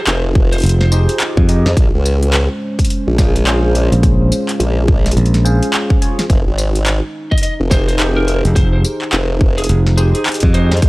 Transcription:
Already playing: D#4 F4 G4 G#4 C5, downlifter
0.07 F1 C5, clap, closed hi-hat
0.35 kick
0.52 C5, closed hi-hat
0.58 closed hi-hat
0.60 closed hi-hat
0.62 F1, closed hi-hat
0.64 closed hi-hat
0.66 closed hi-hat
0.69 closed hi-hat
0.81 C5, snare
0.92 D#4 G4 G#4 C5, tambourine
1.09 closed hi-hat
1.20 clap, closed hi-hat
1.37 F2, kick
1.49 D#4 G4 G#4 D#5, closed hi-hat
1.66 F2, snare
1.77 A#1 G#3 C#4 C5, kick, closed hi-hat
1.94 C#2
2.06 closed hi-hat, tambourine
2.23 closed hi-hat
2.34 clap, closed hi-hat
2.79 kick, closed hi-hat
2.85 closed hi-hat
2.90 closed hi-hat
3.07 A#1
3.18 C#4 F4 G#4 C5, kick, snare, tambourine
3.36 closed hi-hat
3.47 C#4 F4 G#4 C5, clap, closed hi-hat
3.75 closed hi-hat
3.92 A#1, closed hi-hat
4.03 kick, closed hi-hat
4.32 closed hi-hat, tambourine
4.49 clap, closed hi-hat
4.60 A#1, closed hi-hat
4.88 kick
5.06 snare, closed hi-hat
5.11 closed hi-hat
5.17 A#1, closed hi-hat
5.26 closed hi-hat
5.34 snare, closed hi-hat
5.45 C#4 F4 G#4 C5, tambourine
5.63 closed hi-hat
5.74 clap, closed hi-hat
5.90 kick
6.02 C#4 F4 G#4 C#5, closed hi-hat
6.19 snare, closed hi-hat
6.29 F1 D#4, kick, closed hi-hat
6.47 G#1
6.58 closed hi-hat, tambourine
6.75 closed hi-hat
6.86 clap, closed hi-hat
7.31 D#5, kick
7.38 closed hi-hat
7.43 D#5, closed hi-hat
7.60 F1
7.71 D#4 G4 G#4 C5, kick, snare, tambourine
7.88 C5, closed hi-hat
7.99 D#4 G4 G#4 C5, clap, closed hi-hat
8.16 A#4
8.27 A#4, closed hi-hat
8.45 F1, closed hi-hat
8.55 C5, kick, closed hi-hat
8.73 C5
8.84 closed hi-hat, tambourine
9.02 clap
9.13 F1, clap, closed hi-hat
9.41 kick
9.58 G#4, closed hi-hat
9.64 closed hi-hat
9.69 F1, closed hi-hat
9.87 snare
9.97 D#4 G4 G#4 C5, tambourine
10.15 G#4, closed hi-hat
10.26 clap, closed hi-hat
10.29 closed hi-hat
10.32 closed hi-hat
10.34 closed hi-hat
10.40 F2, kick, closed hi-hat
10.54 D#4 G4 G#4 C5 D#5, closed hi-hat
10.71 F2, snare, closed hi-hat
10.77 closed hi-hat
10.82 A#1 C#4, kick, closed hi-hat

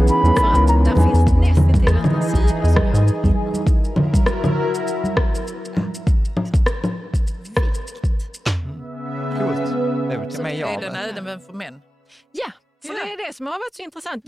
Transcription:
Already playing: B1 C#3 E3 B3 C#4 D#4 G#4
0.08 B5, shaker
0.23 E2 E3 B3 C#4 D#4 G#4, high conga, shaker
0.36 kick, cross-stick
0.52 C#2 E3 B3 C#4 D#4 A#4, shaker
0.67 A#5, shaker
0.85 shaker
0.95 E2 E3 B3 C#4 D#4 G#4 G#5, high conga, low conga
1.14 E2, shaker
1.27 E3 D#4 G#4, kick, shaker
1.45 shaker
1.57 low conga
1.74 kick, high conga, shaker
1.87 E2, cross-stick, shaker
2.04 low conga, shaker
2.34 B1, kick, shaker
2.48 shaker
2.64 E2, shaker
2.76 kick, cross-stick, high conga
2.94 G#2, shaker
3.08 shaker
3.24 E2, kick, high conga, shaker
3.54 high conga, shaker
3.67 F#3 E4 A#4, kick, shaker
3.85 shaker
3.96 low conga
4.14 kick, high conga, shaker
4.27 cross-stick, shaker
4.44 low conga, shaker
4.75 shaker
4.88 shaker
5.04 high conga, shaker
5.17 kick, cross-stick
5.35 shaker
5.48 shaker
5.65 shaker
5.77 high conga, low conga
5.94 shaker
6.07 kick, shaker
6.25 shaker
6.37 low conga
6.54 kick, shaker
6.67 cross-stick, shaker
6.84 low conga, shaker
7.14 kick, shaker
7.27 shaker
7.45 shaker
7.57 kick, cross-stick
7.74 shaker
7.88 shaker
8.04 kick, shaker
8.34 shaker
8.45 C#3 B3 E5, snare, clap, floor tom

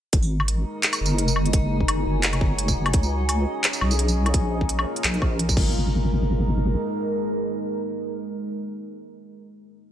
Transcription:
0.13 G#1 G#3 D#4 A#4, kick, closed hi-hat
0.23 tambourine
0.40 low woodblock
0.48 closed hi-hat
0.83 clap, closed hi-hat
0.93 closed hi-hat, tambourine, low woodblock
1.01 F#1
1.06 tambourine
1.18 closed hi-hat
1.28 tambourine
1.36 low woodblock
1.46 closed hi-hat
1.53 F#1 F#4 C#5 G#5, kick, closed hi-hat
1.81 kick
1.88 closed hi-hat, low woodblock
2.06 F#1
2.23 clap, closed hi-hat
2.33 closed hi-hat, low woodblock
2.41 kick
2.59 closed hi-hat
2.68 kick, tambourine
2.76 F#1
2.86 closed hi-hat, low woodblock
2.93 C#2 C#4 G#4 D#5, kick, closed hi-hat
3.03 tambourine
3.29 closed hi-hat, low woodblock
3.64 clap, closed hi-hat
3.73 closed hi-hat, tambourine
3.81 B1, low woodblock
3.91 tambourine
3.99 closed hi-hat
4.08 tambourine
4.26 closed hi-hat, low woodblock
4.34 A#1 A#3 F4 A#4, kick, closed hi-hat
4.61 kick
4.69 closed hi-hat
4.79 low woodblock
4.96 closed hi-hat
5.04 A#1, clap, closed hi-hat
5.14 closed hi-hat
5.22 kick, low woodblock
5.39 closed hi-hat
5.49 kick, tambourine
5.57 G#1 G#3 D#4 A#4, kick, crash

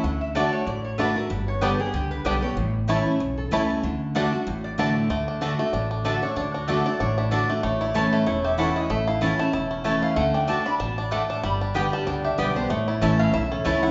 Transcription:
0.03 D2 D3 F#5
0.21 E5
0.35 D3 A3 D4 F#4 D5 A5
0.53 C#5
0.66 A1 A2 D5
0.85 C#5
0.98 D3 A3 D4 F#4 B4 D5 A5
1.16 D4 F#4 A#4
1.30 G1 G2 B4
1.48 C#5
1.61 D3 G3 B3 D4 G4 A4 D5 G5
1.79 B3 G4 G#4
1.93 C#2 D3 G4
2.11 B4
2.25 B1 D3 G3 B3 D4 G4 A4 D5 G5
2.42 B3 G4 C#5
2.57 A1 A2
2.88 E3 A3 C#4 E4 C#5 A5
3.06 C#4 E4
3.20 B1 E2
3.38 A4
3.51 C#2 E3 A3 C#4 E4 C#5 A5
3.83 D2 D3
4.15 D3 A3 D4 F#4 D5 F#5 A5
4.32 D4 F#4
4.47 A1 A2
4.64 D5
4.78 D3 A3 D4 F#4 D5 A5
5.10 D2 D3 A3
5.28 D4
5.41 D3 A3 D4 F#4 D5 A5
5.59 A3 D4 F#4
5.73 A1 A2 D4
5.91 D4
6.04 D3 A3 D4 F#4 D5 E5 A5
6.22 D4 F#4 C#5
6.36 D2 D3 D4 D5
6.54 D4 F#4
6.68 D3 A3 D4 F#4 A4 D5 A5
6.85 D4 F#4 D5
7.00 A1 A2 D4 C#5
7.18 D4 E4
7.31 D3 A3 D4 F#4 A4 D5 A5
7.49 A3 D4 F#4 D5
7.63 A1 A2 A3 C#5
7.81 E4 D5
7.94 E3 A3 C#4 E4 C#5 A5
8.12 A3 B4
8.26 E1 E2 E4 C#5
8.44 G4 E5
8.58 E3 A3 C#4 E4 C#5 F#5 A5
8.76 E4 D#5
8.90 A1 A2 A3 E5
9.07 E4 F5
9.21 E3 A3 C#4 E4 C#5 F#5 A5
9.39 A3 C#4 E4 A5
9.53 E1 E2 E4
9.71 C#4
9.84 E3 A3 C#4 E4 C#5 A5
10.02 E4 F5
10.16 D2 D3 A3 F#5
10.34 D4 G5
10.47 D3 A3 D4 F#4 D5 A5
10.66 D4 F#4 B5
10.80 A1 B2 D4 A5
10.98 D4 D5
11.11 A2 A3 F#4 D5 F#5 A5
11.30 D4 A5
11.43 G1 G2 G3 B5
11.61 D4
11.74 D3 G3 B3 G4 D5 G5
11.93 G3 A5
12.07 C#2 D3 D4 G5
12.25 G4 E5
12.38 B1 D3 G3 B3 G4 D5 G5
12.56 B3 D4 G4 C5
12.70 A1 A2 A3 C#5
12.88 E4 D5
13.01 A1 E3 A3 C#4 E4 C#5 E5 A5
13.19 A3 F5
13.33 B1 E2 E4 E5
13.52 C#4 A4
13.64 C#2 E3 A3 C#4 E4 C#5 A5
13.83 C#4 E4 F#5

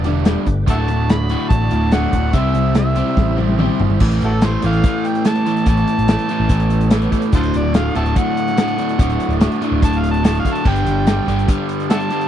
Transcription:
Already playing: E1 A3 D4 G4 B4
0.04 G2 D3 G3 B3 D4 G4, closed hi-hat
0.25 G2 D3 G3, snare, closed hi-hat
0.46 G1 G2 D3, kick, closed hi-hat
0.67 D1 D2 A2 D3 A3 A#3 D#4 F#4 G4 D#5 E5 F#5 A5, kick, closed hi-hat
0.81 A3 D4 F#4 D5
0.88 D2 A2, closed hi-hat
1.09 D2 A2 B5, snare, closed hi-hat
1.29 D2 A2 D3 A3 F#4, closed hi-hat
1.49 A1 D2 A2 A5, kick, closed hi-hat
1.70 D1 D2 A2 D3, closed hi-hat
1.92 D2 A2 D3 A3 F#4 F#5, snare, closed hi-hat
2.13 D1 D2 A2, kick, closed hi-hat
2.33 C2 C3 G3 C4 E4 G4 E5, kick, closed hi-hat
2.38 C5
2.55 C3 G3, closed hi-hat
2.75 C3 G3 E5, snare, closed hi-hat
2.96 C3 G3 C4 E4 G4 C5, closed hi-hat
3.07 snare
3.17 A1 C3 G3, kick, snare
3.37 C3 G3 C4, high tom
3.48 high tom
3.59 C3 G3 C4 E4 G4 C5, mid tom
3.80 G1 C3 G3, floor tom
3.90 floor tom
4.00 A1 A2 E3 A3 B3 A4 C#5, kick, crash
4.12 closed hi-hat
4.22 A1 E4 F#4 A4, closed hi-hat
4.41 A2 E3 A3 C5, snare, closed hi-hat
4.62 A1 A2 E3 A3 F5, closed hi-hat
4.73 closed hi-hat
4.84 A2 E3 A3, kick, closed hi-hat
5.05 G5, closed hi-hat
5.15 closed hi-hat
5.25 A2 E3 A3 A5, snare, closed hi-hat
5.35 closed hi-hat
5.46 A2 E3 A3, closed hi-hat
5.57 closed hi-hat
5.66 A1 A2 E3 A3 A5, kick, closed hi-hat
5.77 closed hi-hat
5.88 closed hi-hat
5.99 A1, closed hi-hat
6.08 A2 E3 A3, snare, closed hi-hat
6.19 closed hi-hat
6.29 A2 E3 A3, closed hi-hat
6.40 A1
6.49 A2 E3 A3, kick, closed hi-hat
6.60 closed hi-hat
6.70 closed hi-hat
6.81 closed hi-hat
6.90 A2 E3 A3, snare, closed hi-hat
7.02 closed hi-hat
7.11 A2 E3 A3, kick, closed hi-hat
7.22 closed hi-hat
7.31 D1 D2 A2 D3 A3 E4 F4 F#4 A4 C5 D5, kick, closed hi-hat
7.43 closed hi-hat
7.54 D1 D5, closed hi-hat
7.73 D2 A2 D3 F5, snare, closed hi-hat
7.95 D1 D2 A2 D3 E5 F#5 A5, closed hi-hat
8.06 closed hi-hat
8.16 D2 A2 D3 F#5, kick, closed hi-hat
8.37 closed hi-hat
8.48 snare, closed hi-hat
8.56 D2 A2 D3, snare, closed hi-hat
8.68 closed hi-hat
8.77 D2 A2 D3, closed hi-hat
8.89 closed hi-hat
8.98 D1 D2 A2 D3, kick, closed hi-hat
9.10 closed hi-hat
9.20 closed hi-hat
9.29 D1, closed hi-hat
9.39 D2 A2 D3, snare, closed hi-hat
9.52 closed hi-hat
9.60 D2 A2 D3, closed hi-hat
9.72 D1
9.81 D2 A2 D3 A5, kick, closed hi-hat
9.93 closed hi-hat
9.99 F5
10.04 closed hi-hat
10.11 A5, closed hi-hat
10.23 D2 A2 D3 A5, snare, closed hi-hat
10.39 F5
10.44 D2 A2 D3, kick, closed hi-hat
10.54 A5, closed hi-hat
10.65 G1 G2 D3 G3 B3 G4 A4 D5 G5, kick, crash
10.76 closed hi-hat
10.85 G1, closed hi-hat
11.07 G2 D3 G3, snare, closed hi-hat
11.28 G1 G2 D3 G3, closed hi-hat
11.39 closed hi-hat
11.48 G2 D3 G3, kick, closed hi-hat
11.69 closed hi-hat
11.80 snare, closed hi-hat
11.90 G2 D3 G3 E5 F#5 A5, snare, closed hi-hat
12.00 closed hi-hat
12.10 G2 D3 G3, closed hi-hat
12.21 closed hi-hat

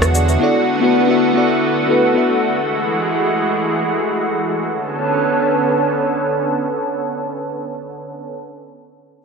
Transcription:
Already playing: E2 D3 G#3 B3 D4 F#4 G#4 C#5 D5, downlifter
0.02 B4 E5, cross-stick, shaker
0.15 G#4 D5, shaker
0.28 B4 E5, shaker
0.40 A3 B3 E4 F#4 A4 D5
0.80 B3 E4 F#4 A4 B4
1.07 B3 E4 F#4 A4 E5
1.34 B3 E4 F#4 A4 D5
1.87 B3 E4 F#4 A4 B4
2.14 B3 E4 F#4 A4 E5
2.56 E3 G#3
4.70 D3 B3 C#4 A4

